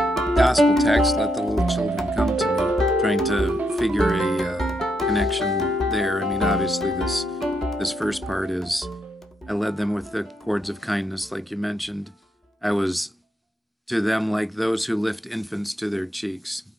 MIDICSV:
0, 0, Header, 1, 4, 480
1, 0, Start_track
1, 0, Key_signature, -1, "major"
1, 0, Tempo, 401338
1, 1886, Time_signature, 12, 3, 24, 8
1, 17448, End_track
2, 0, Start_track
2, 0, Title_t, "Balafon"
2, 0, Program_c, 0, 12
2, 0, Note_on_c, 0, 60, 76
2, 0, Note_on_c, 0, 77, 67
2, 194, Note_on_c, 0, 65, 78
2, 198, Note_off_c, 0, 60, 0
2, 433, Note_on_c, 0, 76, 66
2, 436, Note_off_c, 0, 65, 0
2, 677, Note_on_c, 0, 74, 64
2, 680, Note_off_c, 0, 77, 0
2, 911, Note_on_c, 0, 60, 70
2, 1154, Note_on_c, 0, 79, 69
2, 1160, Note_off_c, 0, 76, 0
2, 1399, Note_off_c, 0, 60, 0
2, 1402, Note_off_c, 0, 74, 0
2, 1404, Note_on_c, 0, 76, 72
2, 1647, Note_on_c, 0, 77, 61
2, 1873, Note_off_c, 0, 77, 0
2, 1882, Note_off_c, 0, 79, 0
2, 1886, Note_off_c, 0, 76, 0
2, 1887, Note_on_c, 0, 53, 78
2, 1888, Note_on_c, 0, 77, 72
2, 2015, Note_on_c, 0, 76, 69
2, 2111, Note_off_c, 0, 77, 0
2, 2131, Note_on_c, 0, 74, 65
2, 2236, Note_off_c, 0, 76, 0
2, 2249, Note_on_c, 0, 76, 61
2, 2353, Note_off_c, 0, 74, 0
2, 2362, Note_on_c, 0, 77, 68
2, 2369, Note_off_c, 0, 53, 0
2, 2473, Note_off_c, 0, 76, 0
2, 2489, Note_on_c, 0, 76, 65
2, 2589, Note_off_c, 0, 77, 0
2, 2608, Note_on_c, 0, 60, 78
2, 2608, Note_on_c, 0, 74, 66
2, 2713, Note_off_c, 0, 76, 0
2, 2730, Note_on_c, 0, 72, 69
2, 2833, Note_off_c, 0, 74, 0
2, 2848, Note_on_c, 0, 70, 66
2, 2954, Note_off_c, 0, 72, 0
2, 2972, Note_on_c, 0, 72, 66
2, 3074, Note_off_c, 0, 70, 0
2, 3091, Note_off_c, 0, 60, 0
2, 3091, Note_on_c, 0, 65, 70
2, 3091, Note_on_c, 0, 74, 66
2, 3196, Note_off_c, 0, 72, 0
2, 3208, Note_on_c, 0, 72, 64
2, 3315, Note_off_c, 0, 74, 0
2, 3332, Note_off_c, 0, 65, 0
2, 3340, Note_on_c, 0, 70, 64
2, 3434, Note_off_c, 0, 72, 0
2, 3453, Note_on_c, 0, 69, 71
2, 3561, Note_off_c, 0, 70, 0
2, 3577, Note_on_c, 0, 70, 70
2, 3677, Note_off_c, 0, 69, 0
2, 3705, Note_on_c, 0, 69, 60
2, 3799, Note_off_c, 0, 70, 0
2, 3822, Note_on_c, 0, 67, 63
2, 3823, Note_on_c, 0, 60, 72
2, 3924, Note_off_c, 0, 69, 0
2, 3948, Note_on_c, 0, 65, 60
2, 4043, Note_off_c, 0, 67, 0
2, 4057, Note_on_c, 0, 67, 68
2, 4161, Note_off_c, 0, 65, 0
2, 4176, Note_on_c, 0, 65, 66
2, 4280, Note_off_c, 0, 67, 0
2, 4298, Note_on_c, 0, 76, 68
2, 4300, Note_on_c, 0, 64, 67
2, 4301, Note_off_c, 0, 60, 0
2, 4400, Note_off_c, 0, 65, 0
2, 4421, Note_on_c, 0, 65, 68
2, 4523, Note_off_c, 0, 64, 0
2, 4541, Note_on_c, 0, 64, 68
2, 4643, Note_off_c, 0, 65, 0
2, 4657, Note_on_c, 0, 62, 65
2, 4764, Note_off_c, 0, 64, 0
2, 4773, Note_on_c, 0, 69, 69
2, 4777, Note_on_c, 0, 53, 79
2, 4779, Note_off_c, 0, 76, 0
2, 4881, Note_off_c, 0, 62, 0
2, 5021, Note_on_c, 0, 72, 63
2, 5260, Note_off_c, 0, 53, 0
2, 5497, Note_on_c, 0, 60, 75
2, 5498, Note_off_c, 0, 69, 0
2, 5737, Note_on_c, 0, 77, 62
2, 5742, Note_off_c, 0, 72, 0
2, 5978, Note_on_c, 0, 65, 74
2, 5980, Note_off_c, 0, 60, 0
2, 6211, Note_on_c, 0, 76, 60
2, 6221, Note_off_c, 0, 65, 0
2, 6448, Note_on_c, 0, 74, 63
2, 6461, Note_off_c, 0, 77, 0
2, 6698, Note_on_c, 0, 60, 70
2, 6938, Note_off_c, 0, 76, 0
2, 6945, Note_on_c, 0, 79, 62
2, 7177, Note_off_c, 0, 74, 0
2, 7179, Note_on_c, 0, 76, 69
2, 7182, Note_off_c, 0, 60, 0
2, 7430, Note_on_c, 0, 77, 64
2, 7658, Note_on_c, 0, 69, 73
2, 7662, Note_off_c, 0, 76, 0
2, 7664, Note_on_c, 0, 53, 82
2, 7665, Note_off_c, 0, 79, 0
2, 7905, Note_on_c, 0, 72, 61
2, 7908, Note_off_c, 0, 77, 0
2, 8145, Note_off_c, 0, 53, 0
2, 8382, Note_off_c, 0, 69, 0
2, 8383, Note_on_c, 0, 60, 84
2, 8625, Note_off_c, 0, 72, 0
2, 8858, Note_on_c, 0, 65, 76
2, 8864, Note_off_c, 0, 60, 0
2, 9102, Note_off_c, 0, 65, 0
2, 9109, Note_on_c, 0, 76, 63
2, 9352, Note_on_c, 0, 74, 63
2, 9591, Note_on_c, 0, 60, 72
2, 9827, Note_off_c, 0, 76, 0
2, 9838, Note_on_c, 0, 79, 68
2, 10067, Note_off_c, 0, 74, 0
2, 10068, Note_off_c, 0, 60, 0
2, 10077, Note_on_c, 0, 76, 77
2, 10315, Note_on_c, 0, 77, 65
2, 10546, Note_on_c, 0, 69, 73
2, 10548, Note_on_c, 0, 53, 87
2, 10550, Note_off_c, 0, 76, 0
2, 10550, Note_off_c, 0, 79, 0
2, 10789, Note_off_c, 0, 77, 0
2, 10793, Note_on_c, 0, 72, 60
2, 11025, Note_off_c, 0, 53, 0
2, 11263, Note_off_c, 0, 69, 0
2, 11265, Note_on_c, 0, 60, 72
2, 11507, Note_off_c, 0, 72, 0
2, 11511, Note_on_c, 0, 77, 62
2, 11742, Note_off_c, 0, 60, 0
2, 11753, Note_on_c, 0, 65, 79
2, 11986, Note_off_c, 0, 65, 0
2, 12002, Note_on_c, 0, 76, 65
2, 12224, Note_off_c, 0, 77, 0
2, 12230, Note_on_c, 0, 74, 65
2, 12464, Note_on_c, 0, 60, 72
2, 12697, Note_on_c, 0, 79, 69
2, 12709, Note_off_c, 0, 76, 0
2, 12929, Note_on_c, 0, 76, 69
2, 12940, Note_off_c, 0, 60, 0
2, 12943, Note_off_c, 0, 74, 0
2, 13183, Note_on_c, 0, 77, 62
2, 13412, Note_off_c, 0, 76, 0
2, 13415, Note_off_c, 0, 79, 0
2, 13417, Note_on_c, 0, 69, 69
2, 13421, Note_on_c, 0, 53, 78
2, 13658, Note_off_c, 0, 77, 0
2, 13662, Note_on_c, 0, 72, 60
2, 13897, Note_off_c, 0, 53, 0
2, 14134, Note_off_c, 0, 69, 0
2, 14143, Note_on_c, 0, 60, 82
2, 14376, Note_off_c, 0, 72, 0
2, 14378, Note_on_c, 0, 77, 64
2, 14616, Note_off_c, 0, 60, 0
2, 14621, Note_on_c, 0, 65, 76
2, 14855, Note_off_c, 0, 65, 0
2, 14862, Note_on_c, 0, 76, 62
2, 15093, Note_off_c, 0, 77, 0
2, 15094, Note_on_c, 0, 74, 61
2, 15325, Note_on_c, 0, 60, 75
2, 15569, Note_on_c, 0, 79, 61
2, 15573, Note_off_c, 0, 76, 0
2, 15805, Note_off_c, 0, 60, 0
2, 15809, Note_off_c, 0, 74, 0
2, 15814, Note_on_c, 0, 76, 71
2, 16058, Note_on_c, 0, 77, 61
2, 16285, Note_off_c, 0, 79, 0
2, 16288, Note_off_c, 0, 76, 0
2, 16530, Note_off_c, 0, 77, 0
2, 17448, End_track
3, 0, Start_track
3, 0, Title_t, "Kora"
3, 0, Program_c, 1, 46
3, 0, Note_on_c, 1, 60, 74
3, 0, Note_on_c, 1, 69, 98
3, 205, Note_on_c, 1, 65, 87
3, 396, Note_off_c, 1, 60, 0
3, 442, Note_on_c, 1, 64, 86
3, 514, Note_off_c, 1, 64, 0
3, 514, Note_off_c, 1, 65, 0
3, 691, Note_on_c, 1, 62, 94
3, 1184, Note_on_c, 1, 60, 71
3, 1532, Note_off_c, 1, 69, 0
3, 2699, Note_off_c, 1, 62, 0
3, 2879, Note_on_c, 1, 69, 93
3, 3112, Note_on_c, 1, 65, 71
3, 3336, Note_off_c, 1, 60, 0
3, 3351, Note_on_c, 1, 67, 73
3, 4455, Note_off_c, 1, 69, 0
3, 4788, Note_on_c, 1, 69, 101
3, 4922, Note_off_c, 1, 65, 0
3, 5017, Note_on_c, 1, 72, 87
3, 5040, Note_off_c, 1, 67, 0
3, 5248, Note_off_c, 1, 72, 0
3, 5252, Note_on_c, 1, 72, 90
3, 5496, Note_on_c, 1, 70, 91
3, 5567, Note_off_c, 1, 69, 0
3, 5752, Note_on_c, 1, 69, 101
3, 5824, Note_off_c, 1, 70, 0
3, 5995, Note_on_c, 1, 67, 81
3, 6469, Note_off_c, 1, 67, 0
3, 6473, Note_on_c, 1, 67, 97
3, 6673, Note_off_c, 1, 72, 0
3, 6714, Note_on_c, 1, 65, 89
3, 6941, Note_off_c, 1, 67, 0
3, 6946, Note_on_c, 1, 67, 75
3, 7328, Note_off_c, 1, 69, 0
3, 7435, Note_on_c, 1, 60, 77
3, 7665, Note_off_c, 1, 60, 0
3, 7670, Note_on_c, 1, 60, 99
3, 8148, Note_off_c, 1, 67, 0
3, 8153, Note_on_c, 1, 67, 84
3, 8375, Note_off_c, 1, 65, 0
3, 8380, Note_on_c, 1, 65, 86
3, 8868, Note_on_c, 1, 62, 83
3, 9097, Note_off_c, 1, 60, 0
3, 9102, Note_on_c, 1, 60, 65
3, 9842, Note_off_c, 1, 67, 0
3, 10190, Note_off_c, 1, 65, 0
3, 10877, Note_off_c, 1, 62, 0
3, 11254, Note_off_c, 1, 60, 0
3, 11523, Note_on_c, 1, 69, 98
3, 11780, Note_on_c, 1, 65, 83
3, 12026, Note_on_c, 1, 64, 92
3, 12098, Note_off_c, 1, 65, 0
3, 12261, Note_on_c, 1, 62, 89
3, 12747, Note_on_c, 1, 60, 61
3, 13099, Note_off_c, 1, 69, 0
3, 13900, Note_off_c, 1, 64, 0
3, 14270, Note_off_c, 1, 62, 0
3, 14412, Note_on_c, 1, 69, 97
3, 14621, Note_on_c, 1, 65, 82
3, 14871, Note_on_c, 1, 64, 73
3, 14900, Note_off_c, 1, 60, 0
3, 14942, Note_off_c, 1, 65, 0
3, 15988, Note_off_c, 1, 69, 0
3, 16745, Note_off_c, 1, 64, 0
3, 17448, End_track
4, 0, Start_track
4, 0, Title_t, "Djembe"
4, 85, Note_on_c, 9, 62, 25
4, 205, Note_off_c, 9, 62, 0
4, 206, Note_on_c, 9, 62, 66
4, 319, Note_on_c, 9, 63, 56
4, 325, Note_off_c, 9, 62, 0
4, 439, Note_off_c, 9, 63, 0
4, 440, Note_on_c, 9, 64, 76
4, 559, Note_off_c, 9, 64, 0
4, 559, Note_on_c, 9, 62, 54
4, 679, Note_off_c, 9, 62, 0
4, 919, Note_on_c, 9, 62, 73
4, 1039, Note_off_c, 9, 62, 0
4, 1042, Note_on_c, 9, 63, 57
4, 1150, Note_on_c, 9, 64, 74
4, 1162, Note_off_c, 9, 63, 0
4, 1270, Note_off_c, 9, 64, 0
4, 1282, Note_on_c, 9, 62, 51
4, 1402, Note_off_c, 9, 62, 0
4, 1768, Note_on_c, 9, 63, 55
4, 1883, Note_on_c, 9, 64, 72
4, 1888, Note_off_c, 9, 63, 0
4, 2003, Note_off_c, 9, 64, 0
4, 2011, Note_on_c, 9, 62, 61
4, 2131, Note_off_c, 9, 62, 0
4, 2256, Note_on_c, 9, 62, 22
4, 2375, Note_off_c, 9, 62, 0
4, 2375, Note_on_c, 9, 62, 80
4, 2488, Note_off_c, 9, 62, 0
4, 2488, Note_on_c, 9, 62, 21
4, 2488, Note_on_c, 9, 63, 48
4, 2608, Note_off_c, 9, 62, 0
4, 2608, Note_off_c, 9, 63, 0
4, 2610, Note_on_c, 9, 64, 67
4, 2727, Note_on_c, 9, 62, 58
4, 2730, Note_off_c, 9, 64, 0
4, 2847, Note_off_c, 9, 62, 0
4, 3088, Note_on_c, 9, 62, 69
4, 3208, Note_off_c, 9, 62, 0
4, 3213, Note_on_c, 9, 63, 59
4, 3327, Note_on_c, 9, 62, 22
4, 3327, Note_on_c, 9, 64, 72
4, 3333, Note_off_c, 9, 63, 0
4, 3446, Note_off_c, 9, 62, 0
4, 3446, Note_off_c, 9, 64, 0
4, 3447, Note_on_c, 9, 62, 53
4, 3566, Note_off_c, 9, 62, 0
4, 3578, Note_on_c, 9, 62, 21
4, 3698, Note_off_c, 9, 62, 0
4, 3813, Note_on_c, 9, 62, 71
4, 3933, Note_off_c, 9, 62, 0
4, 3935, Note_on_c, 9, 63, 54
4, 4047, Note_on_c, 9, 62, 22
4, 4047, Note_on_c, 9, 64, 69
4, 4055, Note_off_c, 9, 63, 0
4, 4166, Note_off_c, 9, 62, 0
4, 4166, Note_off_c, 9, 64, 0
4, 4167, Note_on_c, 9, 62, 48
4, 4287, Note_off_c, 9, 62, 0
4, 4525, Note_on_c, 9, 62, 72
4, 4644, Note_off_c, 9, 62, 0
4, 4658, Note_on_c, 9, 63, 46
4, 4771, Note_on_c, 9, 64, 66
4, 4778, Note_off_c, 9, 63, 0
4, 4891, Note_off_c, 9, 64, 0
4, 4897, Note_on_c, 9, 62, 54
4, 5016, Note_off_c, 9, 62, 0
4, 5250, Note_on_c, 9, 62, 65
4, 5369, Note_off_c, 9, 62, 0
4, 5380, Note_on_c, 9, 62, 20
4, 5496, Note_on_c, 9, 64, 63
4, 5500, Note_off_c, 9, 62, 0
4, 5613, Note_on_c, 9, 62, 55
4, 5615, Note_off_c, 9, 64, 0
4, 5733, Note_off_c, 9, 62, 0
4, 5853, Note_on_c, 9, 62, 24
4, 5973, Note_off_c, 9, 62, 0
4, 5976, Note_on_c, 9, 62, 67
4, 6090, Note_on_c, 9, 63, 57
4, 6096, Note_off_c, 9, 62, 0
4, 6209, Note_off_c, 9, 63, 0
4, 6223, Note_on_c, 9, 64, 66
4, 6329, Note_on_c, 9, 62, 52
4, 6343, Note_off_c, 9, 64, 0
4, 6448, Note_off_c, 9, 62, 0
4, 6695, Note_on_c, 9, 62, 62
4, 6814, Note_off_c, 9, 62, 0
4, 6938, Note_on_c, 9, 64, 67
4, 7058, Note_off_c, 9, 64, 0
4, 7066, Note_on_c, 9, 62, 48
4, 7186, Note_off_c, 9, 62, 0
4, 7551, Note_on_c, 9, 63, 50
4, 7670, Note_off_c, 9, 63, 0
4, 7673, Note_on_c, 9, 64, 61
4, 7786, Note_on_c, 9, 62, 55
4, 7793, Note_off_c, 9, 64, 0
4, 7905, Note_off_c, 9, 62, 0
4, 8141, Note_on_c, 9, 62, 68
4, 8261, Note_off_c, 9, 62, 0
4, 8268, Note_on_c, 9, 62, 20
4, 8268, Note_on_c, 9, 63, 49
4, 8387, Note_off_c, 9, 62, 0
4, 8387, Note_off_c, 9, 63, 0
4, 8391, Note_on_c, 9, 64, 66
4, 8511, Note_off_c, 9, 64, 0
4, 8518, Note_on_c, 9, 62, 54
4, 8638, Note_off_c, 9, 62, 0
4, 8749, Note_on_c, 9, 62, 23
4, 8869, Note_off_c, 9, 62, 0
4, 8878, Note_on_c, 9, 62, 65
4, 8998, Note_off_c, 9, 62, 0
4, 9001, Note_on_c, 9, 63, 52
4, 9117, Note_on_c, 9, 64, 71
4, 9121, Note_off_c, 9, 63, 0
4, 9236, Note_off_c, 9, 64, 0
4, 9238, Note_on_c, 9, 62, 51
4, 9358, Note_off_c, 9, 62, 0
4, 9593, Note_on_c, 9, 62, 64
4, 9713, Note_off_c, 9, 62, 0
4, 9713, Note_on_c, 9, 63, 48
4, 9832, Note_off_c, 9, 63, 0
4, 9833, Note_on_c, 9, 64, 68
4, 9948, Note_on_c, 9, 62, 48
4, 9952, Note_off_c, 9, 64, 0
4, 10068, Note_off_c, 9, 62, 0
4, 10309, Note_on_c, 9, 62, 67
4, 10429, Note_off_c, 9, 62, 0
4, 10434, Note_on_c, 9, 63, 49
4, 10549, Note_on_c, 9, 64, 68
4, 10554, Note_off_c, 9, 63, 0
4, 10667, Note_on_c, 9, 62, 57
4, 10669, Note_off_c, 9, 64, 0
4, 10786, Note_off_c, 9, 62, 0
4, 11026, Note_on_c, 9, 62, 65
4, 11137, Note_off_c, 9, 62, 0
4, 11137, Note_on_c, 9, 62, 19
4, 11137, Note_on_c, 9, 63, 52
4, 11256, Note_off_c, 9, 62, 0
4, 11256, Note_off_c, 9, 63, 0
4, 11257, Note_on_c, 9, 64, 72
4, 11377, Note_off_c, 9, 64, 0
4, 11382, Note_on_c, 9, 62, 58
4, 11501, Note_off_c, 9, 62, 0
4, 11615, Note_on_c, 9, 62, 24
4, 11727, Note_off_c, 9, 62, 0
4, 11727, Note_on_c, 9, 62, 74
4, 11846, Note_off_c, 9, 62, 0
4, 11856, Note_on_c, 9, 63, 60
4, 11965, Note_on_c, 9, 64, 69
4, 11976, Note_off_c, 9, 63, 0
4, 12085, Note_off_c, 9, 64, 0
4, 12446, Note_on_c, 9, 62, 78
4, 12560, Note_on_c, 9, 63, 54
4, 12565, Note_off_c, 9, 62, 0
4, 12680, Note_off_c, 9, 63, 0
4, 12688, Note_on_c, 9, 64, 68
4, 12807, Note_off_c, 9, 64, 0
4, 12811, Note_on_c, 9, 62, 50
4, 12930, Note_off_c, 9, 62, 0
4, 13180, Note_on_c, 9, 62, 73
4, 13296, Note_on_c, 9, 63, 60
4, 13300, Note_off_c, 9, 62, 0
4, 13413, Note_on_c, 9, 64, 72
4, 13416, Note_off_c, 9, 63, 0
4, 13533, Note_off_c, 9, 64, 0
4, 13535, Note_on_c, 9, 62, 62
4, 13654, Note_off_c, 9, 62, 0
4, 13781, Note_on_c, 9, 62, 23
4, 13900, Note_off_c, 9, 62, 0
4, 13911, Note_on_c, 9, 62, 74
4, 14022, Note_on_c, 9, 63, 52
4, 14031, Note_off_c, 9, 62, 0
4, 14142, Note_off_c, 9, 63, 0
4, 14153, Note_on_c, 9, 64, 70
4, 14273, Note_off_c, 9, 64, 0
4, 14277, Note_on_c, 9, 62, 62
4, 14389, Note_off_c, 9, 62, 0
4, 14389, Note_on_c, 9, 62, 24
4, 14509, Note_off_c, 9, 62, 0
4, 14619, Note_on_c, 9, 62, 78
4, 14739, Note_off_c, 9, 62, 0
4, 14752, Note_on_c, 9, 63, 61
4, 14858, Note_on_c, 9, 62, 25
4, 14858, Note_on_c, 9, 64, 75
4, 14872, Note_off_c, 9, 63, 0
4, 14978, Note_off_c, 9, 62, 0
4, 14978, Note_off_c, 9, 64, 0
4, 14987, Note_on_c, 9, 62, 59
4, 15104, Note_off_c, 9, 62, 0
4, 15104, Note_on_c, 9, 62, 25
4, 15224, Note_off_c, 9, 62, 0
4, 15342, Note_on_c, 9, 64, 38
4, 15462, Note_off_c, 9, 64, 0
4, 15570, Note_on_c, 9, 64, 44
4, 15690, Note_off_c, 9, 64, 0
4, 15813, Note_on_c, 9, 62, 46
4, 15933, Note_off_c, 9, 62, 0
4, 16052, Note_on_c, 9, 62, 53
4, 16171, Note_off_c, 9, 62, 0
4, 17448, End_track
0, 0, End_of_file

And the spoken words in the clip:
gospel text, let the little children come to me, trying to figure a uh, connection there. I mean, obviously this this first part is I led them with the cords of kindness, like you mentioned. I was to them like those who lift infants to their cheeks,